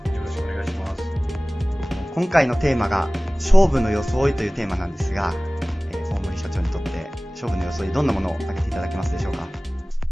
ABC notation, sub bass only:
X:1
M:4/4
L:1/16
Q:"Swing 16ths" 1/4=97
K:Eb
V:1 name="Sub bass" clef=bass
E,,6 E,,4 _C,,3 z3 | E,,8 E,,2 D,,2 z2 C,, z | E,,6 E,,4 _C,,3 z3 | E,,8 E,,2 D,,2 z2 C,, z |]